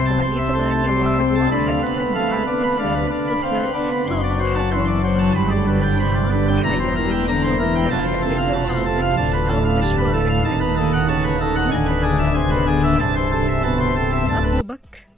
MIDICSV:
0, 0, Header, 1, 2, 480
1, 0, Start_track
1, 0, Key_signature, 0, "minor"
1, 0, Tempo, 638978
1, 1135, Time_signature, 4, 2, 24, 8
1, 10974, End_track
2, 0, Start_track
2, 0, Title_t, "Pipe organ"
2, 0, Program_c, 0, 19
2, 0, Note_on_c, 0, 36, 68
2, 0, Note_on_c, 0, 48, 68
2, 0, Note_on_c, 0, 60, 53
2, 43, Note_on_c, 0, 81, 55
2, 142, Note_off_c, 0, 60, 0
2, 151, Note_off_c, 0, 36, 0
2, 152, Note_off_c, 0, 48, 0
2, 152, Note_off_c, 0, 81, 0
2, 166, Note_on_c, 0, 36, 62
2, 167, Note_on_c, 0, 48, 61
2, 167, Note_on_c, 0, 84, 63
2, 275, Note_off_c, 0, 84, 0
2, 285, Note_on_c, 0, 76, 53
2, 394, Note_off_c, 0, 76, 0
2, 406, Note_on_c, 0, 72, 57
2, 408, Note_on_c, 0, 57, 51
2, 515, Note_off_c, 0, 72, 0
2, 532, Note_on_c, 0, 81, 63
2, 625, Note_off_c, 0, 57, 0
2, 640, Note_off_c, 0, 81, 0
2, 656, Note_on_c, 0, 55, 50
2, 656, Note_on_c, 0, 84, 59
2, 762, Note_off_c, 0, 84, 0
2, 776, Note_on_c, 0, 76, 50
2, 860, Note_off_c, 0, 55, 0
2, 883, Note_off_c, 0, 76, 0
2, 894, Note_on_c, 0, 60, 50
2, 896, Note_on_c, 0, 72, 59
2, 1003, Note_off_c, 0, 72, 0
2, 1018, Note_on_c, 0, 81, 60
2, 1099, Note_off_c, 0, 60, 0
2, 1106, Note_off_c, 0, 36, 0
2, 1106, Note_off_c, 0, 48, 0
2, 1119, Note_off_c, 0, 81, 0
2, 1138, Note_on_c, 0, 38, 68
2, 1138, Note_on_c, 0, 50, 70
2, 1140, Note_on_c, 0, 83, 78
2, 1245, Note_off_c, 0, 83, 0
2, 1256, Note_on_c, 0, 77, 56
2, 1341, Note_off_c, 0, 38, 0
2, 1342, Note_off_c, 0, 50, 0
2, 1363, Note_off_c, 0, 77, 0
2, 1373, Note_on_c, 0, 59, 53
2, 1373, Note_on_c, 0, 71, 56
2, 1482, Note_off_c, 0, 71, 0
2, 1496, Note_on_c, 0, 83, 59
2, 1589, Note_off_c, 0, 59, 0
2, 1604, Note_off_c, 0, 83, 0
2, 1613, Note_on_c, 0, 57, 46
2, 1615, Note_on_c, 0, 77, 66
2, 1723, Note_off_c, 0, 77, 0
2, 1735, Note_on_c, 0, 71, 59
2, 1819, Note_off_c, 0, 57, 0
2, 1843, Note_off_c, 0, 71, 0
2, 1857, Note_on_c, 0, 62, 57
2, 1859, Note_on_c, 0, 59, 52
2, 1964, Note_off_c, 0, 62, 0
2, 1978, Note_on_c, 0, 83, 55
2, 2072, Note_off_c, 0, 59, 0
2, 2084, Note_off_c, 0, 83, 0
2, 2095, Note_on_c, 0, 38, 64
2, 2096, Note_on_c, 0, 50, 58
2, 2096, Note_on_c, 0, 77, 60
2, 2203, Note_off_c, 0, 77, 0
2, 2216, Note_on_c, 0, 71, 55
2, 2299, Note_off_c, 0, 38, 0
2, 2299, Note_off_c, 0, 50, 0
2, 2323, Note_off_c, 0, 71, 0
2, 2336, Note_on_c, 0, 62, 58
2, 2457, Note_on_c, 0, 83, 63
2, 2551, Note_off_c, 0, 62, 0
2, 2564, Note_off_c, 0, 83, 0
2, 2575, Note_on_c, 0, 77, 59
2, 2576, Note_on_c, 0, 60, 48
2, 2683, Note_off_c, 0, 77, 0
2, 2700, Note_on_c, 0, 71, 58
2, 2781, Note_off_c, 0, 60, 0
2, 2806, Note_off_c, 0, 71, 0
2, 2813, Note_on_c, 0, 59, 50
2, 2813, Note_on_c, 0, 62, 59
2, 2922, Note_off_c, 0, 62, 0
2, 2937, Note_on_c, 0, 83, 56
2, 3019, Note_off_c, 0, 59, 0
2, 3040, Note_off_c, 0, 83, 0
2, 3056, Note_on_c, 0, 30, 68
2, 3056, Note_on_c, 0, 42, 68
2, 3058, Note_on_c, 0, 84, 84
2, 3165, Note_off_c, 0, 84, 0
2, 3182, Note_on_c, 0, 74, 60
2, 3287, Note_off_c, 0, 74, 0
2, 3302, Note_on_c, 0, 72, 58
2, 3303, Note_on_c, 0, 54, 59
2, 3407, Note_off_c, 0, 72, 0
2, 3421, Note_on_c, 0, 81, 56
2, 3513, Note_off_c, 0, 54, 0
2, 3525, Note_off_c, 0, 81, 0
2, 3543, Note_on_c, 0, 52, 49
2, 3544, Note_on_c, 0, 84, 65
2, 3647, Note_off_c, 0, 84, 0
2, 3661, Note_on_c, 0, 74, 57
2, 3742, Note_off_c, 0, 52, 0
2, 3765, Note_off_c, 0, 74, 0
2, 3784, Note_on_c, 0, 54, 54
2, 3784, Note_on_c, 0, 72, 61
2, 3886, Note_off_c, 0, 72, 0
2, 3898, Note_on_c, 0, 81, 52
2, 3983, Note_off_c, 0, 54, 0
2, 3984, Note_off_c, 0, 30, 0
2, 3984, Note_off_c, 0, 42, 0
2, 3998, Note_off_c, 0, 81, 0
2, 4019, Note_on_c, 0, 31, 73
2, 4020, Note_on_c, 0, 43, 78
2, 4020, Note_on_c, 0, 83, 84
2, 4125, Note_off_c, 0, 83, 0
2, 4138, Note_on_c, 0, 74, 57
2, 4243, Note_off_c, 0, 74, 0
2, 4262, Note_on_c, 0, 50, 57
2, 4262, Note_on_c, 0, 71, 62
2, 4366, Note_off_c, 0, 71, 0
2, 4383, Note_on_c, 0, 79, 62
2, 4472, Note_off_c, 0, 50, 0
2, 4486, Note_off_c, 0, 79, 0
2, 4503, Note_on_c, 0, 83, 63
2, 4505, Note_on_c, 0, 48, 50
2, 4606, Note_off_c, 0, 83, 0
2, 4624, Note_on_c, 0, 74, 58
2, 4704, Note_off_c, 0, 48, 0
2, 4726, Note_off_c, 0, 74, 0
2, 4745, Note_on_c, 0, 71, 59
2, 4746, Note_on_c, 0, 50, 52
2, 4847, Note_off_c, 0, 71, 0
2, 4868, Note_on_c, 0, 79, 61
2, 4945, Note_off_c, 0, 50, 0
2, 4947, Note_off_c, 0, 31, 0
2, 4948, Note_off_c, 0, 43, 0
2, 4964, Note_off_c, 0, 79, 0
2, 4982, Note_on_c, 0, 28, 72
2, 4983, Note_on_c, 0, 40, 73
2, 4985, Note_on_c, 0, 82, 92
2, 5087, Note_off_c, 0, 82, 0
2, 5104, Note_on_c, 0, 72, 64
2, 5207, Note_off_c, 0, 72, 0
2, 5226, Note_on_c, 0, 70, 61
2, 5228, Note_on_c, 0, 52, 61
2, 5328, Note_off_c, 0, 70, 0
2, 5341, Note_on_c, 0, 79, 61
2, 5436, Note_off_c, 0, 52, 0
2, 5445, Note_off_c, 0, 79, 0
2, 5467, Note_on_c, 0, 82, 69
2, 5468, Note_on_c, 0, 50, 53
2, 5568, Note_off_c, 0, 82, 0
2, 5584, Note_on_c, 0, 72, 64
2, 5665, Note_off_c, 0, 50, 0
2, 5686, Note_off_c, 0, 72, 0
2, 5704, Note_on_c, 0, 52, 60
2, 5707, Note_on_c, 0, 70, 63
2, 5807, Note_off_c, 0, 70, 0
2, 5825, Note_on_c, 0, 79, 57
2, 5902, Note_off_c, 0, 52, 0
2, 5907, Note_off_c, 0, 28, 0
2, 5908, Note_off_c, 0, 40, 0
2, 5921, Note_off_c, 0, 79, 0
2, 5940, Note_on_c, 0, 81, 95
2, 5941, Note_on_c, 0, 29, 77
2, 5941, Note_on_c, 0, 41, 79
2, 6043, Note_off_c, 0, 81, 0
2, 6062, Note_on_c, 0, 72, 57
2, 6163, Note_off_c, 0, 72, 0
2, 6177, Note_on_c, 0, 69, 62
2, 6179, Note_on_c, 0, 48, 56
2, 6280, Note_off_c, 0, 69, 0
2, 6293, Note_on_c, 0, 77, 69
2, 6387, Note_off_c, 0, 48, 0
2, 6397, Note_off_c, 0, 77, 0
2, 6409, Note_on_c, 0, 81, 66
2, 6410, Note_on_c, 0, 47, 57
2, 6515, Note_off_c, 0, 81, 0
2, 6530, Note_on_c, 0, 72, 63
2, 6613, Note_off_c, 0, 47, 0
2, 6636, Note_off_c, 0, 72, 0
2, 6650, Note_on_c, 0, 48, 60
2, 6650, Note_on_c, 0, 69, 61
2, 6756, Note_off_c, 0, 69, 0
2, 6771, Note_on_c, 0, 77, 68
2, 6853, Note_off_c, 0, 48, 0
2, 6863, Note_off_c, 0, 29, 0
2, 6863, Note_off_c, 0, 41, 0
2, 6871, Note_off_c, 0, 77, 0
2, 6889, Note_on_c, 0, 26, 81
2, 6891, Note_on_c, 0, 81, 97
2, 6892, Note_on_c, 0, 38, 74
2, 6996, Note_off_c, 0, 81, 0
2, 7010, Note_on_c, 0, 71, 70
2, 7116, Note_off_c, 0, 71, 0
2, 7128, Note_on_c, 0, 45, 60
2, 7130, Note_on_c, 0, 69, 62
2, 7235, Note_off_c, 0, 69, 0
2, 7248, Note_on_c, 0, 77, 64
2, 7341, Note_off_c, 0, 45, 0
2, 7354, Note_off_c, 0, 77, 0
2, 7373, Note_on_c, 0, 81, 69
2, 7374, Note_on_c, 0, 43, 55
2, 7477, Note_off_c, 0, 81, 0
2, 7493, Note_on_c, 0, 71, 70
2, 7574, Note_off_c, 0, 43, 0
2, 7597, Note_off_c, 0, 71, 0
2, 7611, Note_on_c, 0, 45, 63
2, 7612, Note_on_c, 0, 69, 73
2, 7715, Note_off_c, 0, 69, 0
2, 7731, Note_on_c, 0, 77, 63
2, 7811, Note_off_c, 0, 45, 0
2, 7816, Note_off_c, 0, 26, 0
2, 7817, Note_off_c, 0, 38, 0
2, 7830, Note_off_c, 0, 77, 0
2, 7849, Note_on_c, 0, 81, 101
2, 7850, Note_on_c, 0, 39, 89
2, 7851, Note_on_c, 0, 27, 84
2, 7953, Note_off_c, 0, 81, 0
2, 7964, Note_on_c, 0, 71, 69
2, 8071, Note_off_c, 0, 71, 0
2, 8087, Note_on_c, 0, 69, 69
2, 8088, Note_on_c, 0, 51, 66
2, 8192, Note_off_c, 0, 69, 0
2, 8210, Note_on_c, 0, 78, 79
2, 8300, Note_off_c, 0, 51, 0
2, 8314, Note_off_c, 0, 78, 0
2, 8325, Note_on_c, 0, 49, 59
2, 8328, Note_on_c, 0, 81, 74
2, 8433, Note_off_c, 0, 81, 0
2, 8443, Note_on_c, 0, 71, 69
2, 8528, Note_off_c, 0, 49, 0
2, 8550, Note_off_c, 0, 71, 0
2, 8569, Note_on_c, 0, 51, 64
2, 8569, Note_on_c, 0, 69, 63
2, 8673, Note_off_c, 0, 69, 0
2, 8681, Note_on_c, 0, 78, 75
2, 8769, Note_off_c, 0, 51, 0
2, 8776, Note_off_c, 0, 27, 0
2, 8776, Note_off_c, 0, 39, 0
2, 8783, Note_off_c, 0, 78, 0
2, 8796, Note_on_c, 0, 38, 83
2, 8797, Note_on_c, 0, 26, 81
2, 8799, Note_on_c, 0, 80, 102
2, 8907, Note_off_c, 0, 80, 0
2, 8919, Note_on_c, 0, 71, 75
2, 9027, Note_off_c, 0, 71, 0
2, 9035, Note_on_c, 0, 68, 72
2, 9036, Note_on_c, 0, 50, 63
2, 9145, Note_off_c, 0, 68, 0
2, 9157, Note_on_c, 0, 76, 65
2, 9254, Note_off_c, 0, 50, 0
2, 9267, Note_off_c, 0, 76, 0
2, 9275, Note_on_c, 0, 48, 59
2, 9275, Note_on_c, 0, 80, 75
2, 9386, Note_off_c, 0, 80, 0
2, 9395, Note_on_c, 0, 71, 65
2, 9484, Note_off_c, 0, 48, 0
2, 9507, Note_off_c, 0, 71, 0
2, 9518, Note_on_c, 0, 50, 69
2, 9518, Note_on_c, 0, 68, 71
2, 9629, Note_off_c, 0, 68, 0
2, 9640, Note_on_c, 0, 76, 69
2, 9726, Note_off_c, 0, 50, 0
2, 9735, Note_off_c, 0, 38, 0
2, 9736, Note_off_c, 0, 26, 0
2, 9745, Note_off_c, 0, 76, 0
2, 9761, Note_on_c, 0, 81, 98
2, 9763, Note_on_c, 0, 24, 81
2, 9765, Note_on_c, 0, 36, 92
2, 9871, Note_off_c, 0, 81, 0
2, 9885, Note_on_c, 0, 72, 68
2, 9993, Note_off_c, 0, 72, 0
2, 10005, Note_on_c, 0, 48, 65
2, 10006, Note_on_c, 0, 69, 74
2, 10113, Note_off_c, 0, 69, 0
2, 10124, Note_on_c, 0, 76, 75
2, 10220, Note_off_c, 0, 48, 0
2, 10233, Note_off_c, 0, 76, 0
2, 10240, Note_on_c, 0, 47, 59
2, 10240, Note_on_c, 0, 81, 73
2, 10350, Note_off_c, 0, 81, 0
2, 10367, Note_on_c, 0, 72, 65
2, 10447, Note_off_c, 0, 47, 0
2, 10474, Note_off_c, 0, 72, 0
2, 10487, Note_on_c, 0, 48, 63
2, 10487, Note_on_c, 0, 69, 64
2, 10594, Note_off_c, 0, 69, 0
2, 10609, Note_on_c, 0, 76, 69
2, 10692, Note_off_c, 0, 48, 0
2, 10697, Note_off_c, 0, 24, 0
2, 10698, Note_off_c, 0, 36, 0
2, 10710, Note_off_c, 0, 76, 0
2, 10731, Note_on_c, 0, 81, 97
2, 10732, Note_on_c, 0, 38, 83
2, 10733, Note_on_c, 0, 26, 84
2, 10837, Note_off_c, 0, 81, 0
2, 10846, Note_on_c, 0, 71, 72
2, 10953, Note_off_c, 0, 71, 0
2, 10974, Note_off_c, 0, 26, 0
2, 10974, Note_off_c, 0, 38, 0
2, 10974, End_track
0, 0, End_of_file